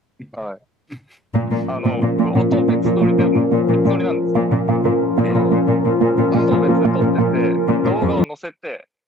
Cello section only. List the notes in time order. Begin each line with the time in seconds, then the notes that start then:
1.35 A#2
1.52 A#2
1.85 A#2
2.02 A#2
2.19 A#2
2.35 A#2
2.52 A#2
2.68 A#2
2.85 A#2
3.02 A#2
3.18 A#2
3.35 A#2
3.52 A#2
3.68 A#2
3.85 A#2
4.35 A#2
4.51 A#2
4.68 A#2
4.85 A#2
5.18 A#2
5.34 A#2
5.51 A#2
5.68 A#2
5.84 A#2
6.01 A#2
6.18 A#2
6.34 A#2
6.51 A#2
6.68 A#2
6.84 A#2
7.01 A#2
7.18 A#2
7.68 A#2
7.84 A#2
8.02 F2
8.18 F2